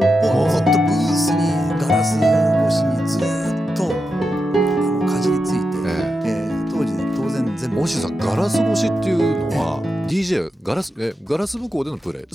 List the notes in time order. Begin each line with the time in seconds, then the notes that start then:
0.01 G#2 E5
0.22 D3
0.45 E3
0.66 D4 F#5
0.87 E4
1.08 D4
1.27 E3 G#5
1.49 D3
1.70 E3
1.90 A2 F#5
2.11 A3
2.22 E5
2.32 E3
2.53 C#4
2.76 E4
2.98 C#4
3.21 E3 C#5
3.44 A3
3.68 E3
3.89 D3 B4
4.11 F#3
4.21 A4
4.32 D4
4.54 F#3 G#4
4.77 D4
5.01 F#3
5.24 D4 F#4
5.48 F#3
5.74 D4
5.99 E3 E4
6.24 A3
6.49 C#4
6.74 A3
6.98 C#4
7.23 A3
7.47 E3
7.72 G#3
7.96 G#3 B3
8.19 A2
8.54 C#4 E4
8.86 A3
9.19 C#4 G#4
9.52 A3 A4
9.84 E3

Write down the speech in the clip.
もうずっとブースにガラス越しにずっとあのかじりついて、ええ。ー当時当然全部大石さんガラス越しっていうのは DJ ガラスえガラス向こうでのプレイ？